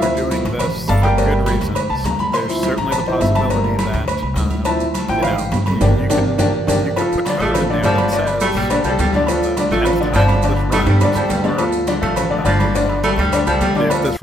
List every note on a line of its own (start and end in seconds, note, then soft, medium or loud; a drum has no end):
0.00 0.40 D2 medium
0.00 0.44 F3 medium
0.00 0.44 C4 medium
0.00 0.45 E4 medium
0.00 0.15 E5 medium
0.00 cowbell loud
0.00 high conga soft
0.00 low agogo loud
0.00 maracas medium
0.17 high conga soft
0.17 maracas medium
0.31 cowbell medium
0.31 high conga medium
0.31 low agogo medium
0.31 maracas medium
0.45 0.86 A1 medium
0.45 cowbell medium
0.45 high conga soft
0.45 maracas soft
0.59 cowbell loud
0.59 high conga soft
0.59 low conga medium
0.59 low agogo loud
0.59 maracas medium
0.75 high conga soft
0.88 1.56 G1 medium
0.88 1.03 A4 medium
0.88 1.02 D5 medium
0.88 1.03 F5 medium
0.88 1.03 A5 loud
0.88 cowbell medium
0.88 high conga medium
0.88 low timbale medium
0.88 low agogo medium
0.88 maracas medium
1.02 1.31 G4 medium
1.02 1.31 A#4 medium
1.02 1.31 D5 medium
1.02 1.30 G5 loud
1.02 cowbell medium
1.02 high conga medium
1.02 low agogo loud
1.02 maracas soft
1.16 1.58 G3 medium
1.16 1.59 A3 medium
1.16 1.59 A#3 medium
1.16 cowbell loud
1.16 high conga soft
1.16 maracas medium
1.31 high conga soft
1.31 low agogo medium
1.46 cowbell medium
1.46 high conga medium
1.46 low agogo loud
1.46 maracas medium
1.61 1.88 D2 medium
1.61 cowbell medium
1.61 maracas soft
1.75 cowbell loud
1.75 high conga soft
1.75 low agogo loud
1.75 maracas medium
1.90 2.04 C2 medium
1.90 2.04 A5 medium
1.90 high conga soft
1.90 low agogo medium
2.04 2.72 D2 medium
2.04 2.19 A#5 medium
2.04 cowbell medium
2.04 high conga medium
2.04 low timbale medium
2.04 maracas medium
2.19 2.34 B5 loud
2.19 high conga medium
2.19 low agogo medium
2.19 maracas soft
2.33 2.74 C6 loud
2.33 cowbell loud
2.33 high conga soft
2.33 low agogo loud
2.33 maracas medium
2.49 2.68 F3 medium
2.49 2.68 C4 medium
2.49 2.68 E4 medium
2.49 high conga soft
2.49 maracas medium
2.63 cowbell medium
2.63 high conga loud
2.63 low agogo medium
2.63 maracas medium
2.77 3.18 A1 medium
2.77 2.92 A#5 loud
2.77 cowbell medium
2.77 high conga soft
2.77 maracas soft
2.91 3.06 A5 medium
2.91 cowbell loud
2.91 high conga soft
2.91 low conga medium
2.91 low agogo loud
2.91 maracas medium
3.07 3.20 F3 soft
3.07 3.20 C4 soft
3.07 3.20 E4 medium
3.07 3.21 C5 medium
3.07 high conga soft
3.20 3.88 G1 loud
3.20 3.35 E5 medium
3.20 cowbell medium
3.20 high conga medium
3.20 low timbale medium
3.20 low agogo medium
3.20 maracas medium
3.35 3.50 A5 loud
3.35 cowbell medium
3.35 high conga medium
3.35 low agogo loud
3.35 maracas soft
3.50 3.69 G3 medium
3.50 3.70 A3 medium
3.50 3.70 A#3 medium
3.50 4.33 A#5 medium
3.50 cowbell loud
3.50 high conga soft
3.50 maracas medium
3.64 high conga soft
3.64 low agogo medium
3.79 cowbell medium
3.79 high conga loud
3.79 low agogo loud
3.79 maracas medium
3.93 4.20 D2 loud
3.93 cowbell medium
3.93 maracas soft
4.08 cowbell loud
4.08 high conga soft
4.08 low agogo loud
4.08 maracas medium
4.22 4.35 C2 medium
4.22 high conga soft
4.22 low agogo loud
4.35 5.03 D2 loud
4.35 cowbell medium
4.35 high conga medium
4.35 maracas medium
4.50 high conga medium
4.50 low agogo medium
4.50 maracas soft
4.65 4.85 F3 medium
4.65 4.85 C4 medium
4.65 4.85 E4 medium
4.65 5.06 A5 medium
4.65 cowbell loud
4.65 high conga soft
4.65 low agogo loud
4.65 maracas medium
4.80 high conga soft
4.80 maracas medium
4.94 cowbell medium
4.94 high conga medium
4.94 low agogo medium
4.94 maracas medium
5.08 5.49 A1 medium
5.08 5.22 F3 medium
5.08 5.22 C4 soft
5.08 5.22 E4 medium
5.08 5.23 G5 loud
5.08 cowbell medium
5.08 high conga soft
5.08 maracas soft
5.22 5.32 F5 loud
5.22 cowbell loud
5.22 high conga soft
5.22 low conga medium
5.22 low agogo loud
5.22 maracas medium
5.38 high conga soft
5.38 maracas medium
5.52 5.79 G1 loud
5.52 cowbell medium
5.52 high conga medium
5.52 low timbale medium
5.52 low agogo medium
5.52 maracas medium
5.66 cowbell medium
5.66 high conga medium
5.66 low agogo loud
5.66 maracas soft
5.81 5.92 G1 loud
5.81 5.90 A#3 loud
5.81 5.90 D4 loud
5.81 5.91 G4 loud
5.81 cowbell medium
5.81 low conga loud
5.81 high timbale loud
5.81 maracas loud
6.10 6.20 G1 loud
6.10 6.20 A#3 loud
6.10 6.19 D4 loud
6.10 6.20 G4 loud
6.10 cowbell loud
6.10 low conga medium
6.10 high timbale loud
6.10 maracas loud
6.38 6.49 G1 medium
6.38 6.49 A#3 loud
6.38 6.48 D4 loud
6.38 6.48 G4 loud
6.38 cowbell loud
6.38 low conga loud
6.38 high timbale loud
6.38 maracas loud
6.67 6.79 G1 loud
6.67 6.77 A#3 loud
6.67 6.77 D4 loud
6.67 6.77 G4 loud
6.67 cowbell loud
6.67 low conga loud
6.67 high timbale loud
6.67 maracas loud
6.96 7.20 F3 medium
6.96 7.21 F4 medium
6.96 7.21 A4 medium
6.96 cowbell loud
6.96 high conga soft
6.96 low agogo loud
6.96 maracas medium
7.12 high conga soft
7.12 maracas medium
7.25 7.38 D3 medium
7.25 7.38 D4 medium
7.25 7.38 D5 medium
7.25 cowbell medium
7.25 high conga medium
7.25 low agogo medium
7.25 maracas medium
7.39 7.80 A1 medium
7.39 7.64 F3 medium
7.39 7.63 A3 medium
7.39 7.64 F4 medium
7.39 7.65 A4 medium
7.39 cowbell medium
7.39 high conga soft
7.39 maracas soft
7.54 cowbell loud
7.54 high conga soft
7.54 low conga medium
7.54 low agogo loud
7.54 maracas medium
7.70 7.81 D3 medium
7.70 7.81 D4 medium
7.70 7.82 D5 medium
7.70 high conga soft
7.83 8.50 G1 medium
7.83 8.08 D3 medium
7.83 8.17 F3 medium
7.83 8.08 D4 medium
7.83 8.08 D5 medium
7.83 cowbell medium
7.83 high conga medium
7.83 low timbale medium
7.83 low agogo medium
7.83 maracas medium
7.98 cowbell medium
7.98 high conga medium
7.98 low agogo loud
7.98 maracas soft
8.12 8.37 D3 medium
8.12 8.36 D4 medium
8.12 8.37 D5 medium
8.12 cowbell loud
8.12 high conga soft
8.12 maracas medium
8.27 high conga soft
8.27 low agogo medium
8.27 maracas medium
8.40 8.65 G3 medium
8.40 8.49 A3 medium
8.40 8.65 G4 medium
8.40 8.66 A4 medium
8.40 cowbell medium
8.40 high conga medium
8.40 low agogo loud
8.40 maracas medium
8.55 8.82 A#1 loud
8.55 8.72 G3 medium
8.55 cowbell medium
8.55 maracas soft
8.70 8.82 D3 medium
8.70 8.82 D4 medium
8.70 8.82 D5 medium
8.70 cowbell loud
8.70 high conga soft
8.70 low agogo loud
8.70 maracas medium
8.84 8.98 C2 medium
8.84 8.92 F3 medium
8.84 9.09 G3 medium
8.84 9.09 G4 medium
8.84 9.09 A4 medium
8.84 high conga soft
8.84 low agogo loud
8.84 maracas medium
8.99 9.65 D2 loud
8.99 9.15 G3 medium
8.99 cowbell medium
8.99 high conga medium
8.99 low timbale medium
8.99 maracas medium
9.13 9.26 D3 medium
9.13 9.26 D4 medium
9.13 9.26 D5 loud
9.13 high conga medium
9.13 low agogo medium
9.13 maracas soft
9.27 9.52 F3 medium
9.27 9.52 F4 medium
9.27 9.52 A4 medium
9.27 cowbell loud
9.27 high conga soft
9.27 low agogo loud
9.27 maracas medium
9.43 high conga soft
9.43 maracas medium
9.57 9.69 D3 medium
9.57 9.69 D4 medium
9.57 9.69 D5 medium
9.57 cowbell medium
9.57 high conga loud
9.57 low agogo medium
9.57 maracas medium
9.71 10.11 A1 loud
9.71 9.95 F3 medium
9.71 9.94 A3 medium
9.71 9.96 F4 medium
9.71 9.96 A4 medium
9.71 cowbell medium
9.71 high conga soft
9.71 maracas soft
9.85 cowbell loud
9.85 high conga soft
9.85 low conga medium
9.85 low agogo loud
9.85 maracas medium
10.00 10.12 D3 loud
10.00 10.12 D4 medium
10.00 10.13 D5 medium
10.00 high conga soft
10.13 10.81 G1 loud
10.13 10.39 D3 medium
10.13 10.47 F3 medium
10.13 10.39 D4 medium
10.13 10.39 D5 medium
10.13 cowbell medium
10.13 high conga medium
10.13 low agogo medium
10.13 maracas medium
10.28 cowbell medium
10.28 high conga medium
10.28 low agogo loud
10.28 maracas soft
10.42 10.67 D3 medium
10.42 10.67 D4 medium
10.42 10.68 D5 medium
10.42 cowbell loud
10.42 high conga soft
10.42 maracas medium
10.57 high conga soft
10.57 low agogo medium
10.72 10.96 G3 medium
10.72 10.80 A3 medium
10.72 10.96 G4 medium
10.72 10.97 A4 medium
10.72 cowbell medium
10.72 high conga medium
10.72 high timbale medium
10.72 low agogo loud
10.72 maracas medium
10.86 11.13 G2 loud
10.86 11.03 G3 medium
10.86 cowbell medium
10.86 high timbale medium
10.86 maracas soft
11.01 11.14 D3 medium
11.01 11.14 D4 medium
11.01 11.14 D5 medium
11.01 cowbell loud
11.01 high conga soft
11.01 high timbale medium
11.01 low agogo loud
11.01 maracas medium
11.15 11.29 E2 medium
11.15 11.24 F3 medium
11.15 11.40 G3 medium
11.15 11.40 G4 medium
11.15 11.40 A4 medium
11.15 high conga soft
11.15 low agogo loud
11.15 maracas medium
11.29 11.97 D2 medium
11.29 11.45 G3 medium
11.29 cowbell medium
11.29 high conga medium
11.29 low timbale medium
11.29 maracas medium
11.44 11.56 D3 medium
11.44 11.57 D4 loud
11.44 11.57 D5 medium
11.44 low timbale medium
11.44 low agogo medium
11.44 maracas soft
11.58 11.83 F3 medium
11.58 11.83 F4 medium
11.58 11.83 A4 medium
11.58 cowbell loud
11.58 high conga soft
11.58 low agogo loud
11.58 maracas medium
11.72 high conga soft
11.72 maracas medium
11.87 12.00 D3 medium
11.87 12.00 D4 medium
11.87 12.00 D5 medium
11.87 cowbell medium
11.87 high conga medium
11.87 low agogo medium
11.87 maracas medium
12.01 12.43 A1 loud
12.01 12.25 F3 medium
12.01 12.25 A3 medium
12.01 12.26 F4 medium
12.01 12.26 A4 medium
12.01 cowbell medium
12.01 high conga soft
12.01 maracas soft
12.16 cowbell loud
12.16 high conga soft
12.16 low conga medium
12.16 low agogo loud
12.16 maracas medium
12.30 12.42 D3 medium
12.30 12.43 D4 medium
12.30 12.43 D5 medium
12.30 high conga soft
12.45 13.12 G1 medium
12.45 12.69 D3 medium
12.45 12.78 F3 medium
12.45 12.69 D4 medium
12.45 12.69 D5 medium
12.45 cowbell medium
12.45 high conga medium
12.45 low agogo medium
12.45 maracas medium
12.60 cowbell medium
12.60 high conga medium
12.60 low agogo loud
12.60 maracas soft
12.75 12.98 D3 medium
12.75 12.99 D4 medium
12.75 12.99 D5 medium
12.75 cowbell loud
12.75 maracas medium
12.89 high conga soft
12.89 low agogo medium
13.04 13.28 G3 medium
13.04 13.11 A3 medium
13.04 13.28 G4 medium
13.04 13.28 A4 medium
13.04 cowbell medium
13.04 high conga medium
13.04 low agogo loud
13.04 maracas medium
13.18 13.45 D2 loud
13.18 13.34 G3 medium
13.18 cowbell medium
13.18 maracas soft
13.33 13.45 D3 medium
13.33 13.45 D4 medium
13.33 13.45 D5 medium
13.33 cowbell loud
13.33 low agogo loud
13.33 maracas medium
13.47 13.60 C2 medium
13.47 13.55 F3 medium
13.47 13.71 G3 medium
13.47 13.71 G4 medium
13.47 13.71 A4 medium
13.47 low agogo medium
13.47 maracas medium
13.60 14.17 D2 loud
13.60 13.77 G3 medium
13.60 cowbell medium
13.60 high conga medium
13.60 low timbale medium
13.60 maracas medium
13.75 13.88 D3 medium
13.75 13.88 D4 loud
13.75 13.88 D5 loud
13.75 low agogo medium
13.75 maracas soft
13.90 14.14 F3 medium
13.90 14.14 F4 medium
13.90 14.14 A4 medium
13.90 cowbell loud
13.90 high conga soft
13.90 low agogo loud
13.90 maracas medium
14.05 high conga soft
14.05 maracas medium